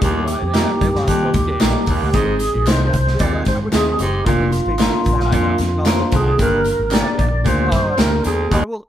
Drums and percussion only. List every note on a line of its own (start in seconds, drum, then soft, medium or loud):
0.01 kick loud
0.01 closed hi-hat medium
0.01 tambourine medium
0.28 closed hi-hat medium
0.28 tambourine medium
0.54 snare loud
0.54 clap medium
0.54 closed hi-hat medium
0.54 tambourine medium
0.81 kick medium
0.81 closed hi-hat medium
0.95 snare soft
1.08 kick medium
1.08 closed hi-hat medium
1.34 kick medium
1.34 closed hi-hat medium
1.34 tambourine soft
1.61 snare loud
1.61 clap loud
1.61 closed hi-hat medium
1.61 tambourine loud
1.86 kick medium
1.86 open hi-hat medium
1.86 tambourine medium
2.13 kick loud
2.13 closed hi-hat medium
2.13 tambourine medium
2.39 closed hi-hat medium
2.39 tambourine medium
2.66 snare loud
2.66 clap medium
2.66 closed hi-hat medium
2.66 tambourine medium
2.93 kick medium
2.93 closed hi-hat medium
2.93 tambourine soft
3.07 snare soft
3.19 kick loud
3.19 closed hi-hat medium
3.45 kick medium
3.45 snare soft
3.45 closed hi-hat medium
3.45 tambourine soft
3.73 snare medium
3.73 clap medium
3.73 closed hi-hat medium
3.73 tambourine loud
3.99 closed hi-hat medium
3.99 tambourine medium
4.26 kick loud
4.26 closed hi-hat medium
4.26 tambourine medium
4.52 closed hi-hat medium
4.52 tambourine medium
4.79 snare loud
4.79 clap medium
4.79 closed hi-hat medium
4.79 tambourine medium
5.06 kick medium
5.06 closed hi-hat medium
5.20 snare soft
5.32 kick medium
5.32 closed hi-hat medium
5.32 tambourine soft
5.58 snare soft
5.58 closed hi-hat medium
5.58 tambourine soft
5.86 snare loud
5.86 clap loud
5.86 closed hi-hat medium
5.86 tambourine loud
6.12 kick loud
6.12 closed hi-hat medium
6.12 tambourine medium
6.38 kick loud
6.38 closed hi-hat medium
6.38 tambourine medium
6.64 closed hi-hat medium
6.64 tambourine medium
6.91 snare loud
6.91 clap medium
6.91 closed hi-hat medium
6.91 tambourine medium
7.19 kick medium
7.19 closed hi-hat medium
7.44 kick medium
7.44 closed hi-hat medium
7.44 tambourine soft
7.72 kick medium
7.72 snare soft
7.72 closed hi-hat medium
7.72 tambourine soft
7.98 snare medium
7.98 clap loud
7.98 closed hi-hat medium
7.98 tambourine loud
8.24 closed hi-hat medium
8.24 tambourine medium
8.51 kick loud
8.51 closed hi-hat loud
8.51 tambourine medium